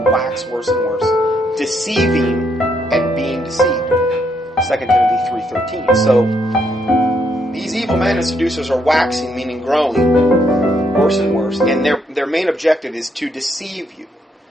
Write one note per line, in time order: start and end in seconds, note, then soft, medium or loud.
0.00 0.11 A2 soft
0.00 1.98 E3 soft
0.00 0.10 A4 medium
0.00 0.11 D5 medium
0.00 0.10 E5 medium
0.00 0.10 F#5 medium
0.06 0.71 C5 medium
0.67 1.02 B4 medium
1.01 1.97 A4 medium
1.96 3.87 E2 soft
1.96 2.61 G4 medium
2.60 2.93 E5 medium
2.92 5.88 E3 soft
2.92 3.58 D5 medium
3.59 3.92 C5 medium
3.91 4.56 B4 medium
4.57 4.90 G5 medium
4.89 5.55 F#5 medium
5.55 5.89 E5 medium
5.88 7.88 A2 soft
5.88 6.55 C5 medium
6.55 6.88 G5 medium
6.88 7.87 C4 soft
6.88 7.87 E4 soft
6.88 7.90 F#5 medium
7.89 9.93 E2 soft
7.89 8.93 E5 medium
8.93 9.93 B3 soft
8.93 9.93 F#4 soft
9.95 11.90 E2 soft
9.95 10.13 B3 soft
9.95 10.13 G4 medium
10.14 10.30 D4 soft
10.14 10.31 B4 medium
10.31 10.84 G3 soft
10.31 10.47 E4 soft
10.31 10.47 C5 medium
10.48 10.63 F#4 soft
10.48 10.64 D5 medium
10.63 11.16 B3 soft
10.63 10.94 G4 soft
10.63 10.96 E5 medium
10.95 11.49 G3 soft
10.95 11.57 G4 soft
10.95 11.61 D5 medium
11.30 11.60 E4 soft
11.60 11.95 B3 soft
11.60 11.92 E4 soft
11.60 11.93 C5 medium